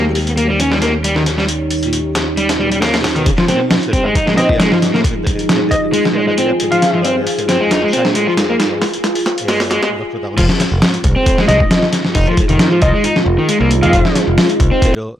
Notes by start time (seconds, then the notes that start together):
Already playing: D#2 D#4 G4 C#5
0.15 open hi-hat
0.27 closed hi-hat
0.37 A#3, closed hi-hat
0.49 G3
0.60 C#4, closed hi-hat
0.72 G3, snare
0.82 A#3, snare, closed hi-hat
1.04 G3, closed hi-hat
1.16 D#3, snare
1.26 snare, closed hi-hat
1.38 G3, snare
1.49 closed hi-hat
1.71 closed hi-hat
1.83 closed hi-hat
1.93 closed hi-hat
2.15 snare, closed hi-hat
2.37 G3, closed hi-hat
2.49 snare, closed hi-hat
2.60 G3
2.71 G3, closed hi-hat
2.82 A#3, snare, open hi-hat
2.94 snare, open hi-hat
3.04 snare, open hi-hat
3.15 D#3, closed hi-hat
3.26 F3 D#4 G#4, kick, closed hi-hat
3.38 F3, snare
3.48 C4, snare, closed hi-hat
3.71 snare, open hi-hat
3.83 closed hi-hat
3.93 C4, kick, closed hi-hat
4.05 G#3
4.15 D#4, kick, closed hi-hat
4.27 G#3, snare
4.37 C4 D#5, snare, closed hi-hat
4.49 kick
4.59 G#3, snare, closed hi-hat
4.71 F3, snare
4.82 snare, closed hi-hat
4.94 A#3, snare
5.04 kick, closed hi-hat
5.27 kick, closed hi-hat
5.39 closed hi-hat
5.49 snare, closed hi-hat
5.71 D#5, kick, closed hi-hat
5.93 G#3, closed hi-hat
6.05 snare
6.15 G#3
6.27 G#3
6.38 C4, closed hi-hat
6.60 closed hi-hat
6.71 F3 F5, closed hi-hat
6.82 F4, snare, closed hi-hat
6.94 F3
7.05 C4, closed hi-hat
7.27 open hi-hat
7.38 closed hi-hat
7.49 C4, snare, closed hi-hat
7.61 G#3
7.71 D#4, snare, closed hi-hat
7.83 G#3
7.93 C4, closed hi-hat
8.05 snare
8.15 G#3, closed hi-hat
8.27 F3
8.37 snare, closed hi-hat
8.50 A#3
8.60 snare, closed hi-hat
8.82 snare, open hi-hat
8.93 closed hi-hat
9.04 snare, closed hi-hat
9.15 open hi-hat
9.26 snare, closed hi-hat
9.38 closed hi-hat
9.48 G#3, snare, open hi-hat
9.60 snare, open hi-hat
9.71 G#3, snare, closed hi-hat
9.83 G#3, snare
10.38 F1 F3 G#3 D#4 F4, kick, closed hi-hat, crash
10.49 snare
10.60 snare, closed hi-hat
10.72 F1
10.82 snare, open hi-hat
10.94 closed hi-hat
11.04 C2, kick, closed hi-hat
11.16 C4
11.26 kick, closed hi-hat
11.38 G#3, snare
11.48 C2 G#3 D#5, snare, closed hi-hat
11.60 kick
11.71 snare, closed hi-hat
11.83 snare
11.93 snare, closed hi-hat
12.05 snare
12.15 F1 D#4, kick, closed hi-hat
12.27 F3
12.37 kick, closed hi-hat
12.49 F1 D#3, closed hi-hat
12.59 snare, closed hi-hat
12.71 F3
12.82 C2 F3 D#5, kick, closed hi-hat
12.94 G#3
13.04 D#4, closed hi-hat
13.16 snare
13.26 F1
13.38 D#3
13.49 G#3, closed hi-hat
13.60 C2 A#3
13.71 closed hi-hat
13.82 F2 G#3 F5, closed hi-hat
13.93 F1 F3, kick, closed hi-hat
14.05 snare
14.15 snare, closed hi-hat
14.28 F1
14.38 snare, open hi-hat
14.50 closed hi-hat
14.60 C2, kick, closed hi-hat
14.71 C4
14.82 kick, closed hi-hat